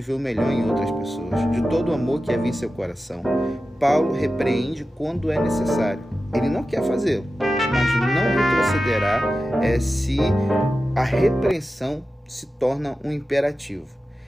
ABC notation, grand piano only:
X:1
M:3/4
L:1/8
Q:"Swing" 1/4=187
K:Cdor
V:1 name="Grand piano"
z2 [F,B,EAd]2 [A,DGcf]2- | [A,DGcf] z [B,EAdg]2 [F,B,EAd]2- | [F,B,EAd] z [F,B,EAd] z3 | z2 [G,CFBe] z3 |
[G,CFBe]3 [G,CFBf] z2 | z3 [F,B,EAd]2 [F,B,EAd] | z3 [B,EAdg] z2 | [G,CFBe] z3 [A,DGcf]2 |
z3 [G,CFBd]2 [A,DGce] | z3 [D,A,Gce]2 [B,EAdf] | z3 [D,A,Gce]2 [A,DGce] | z3 [G,CFBd]2 [G,CFBd] |]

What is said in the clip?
ver o melhor em outras pessoas, de todo o amor que havia em seu coração, Paulo repreende quando é necessário. Ele não quer fazê-lo, mas não retrocederá é, se a repreensão se torna um imperativo.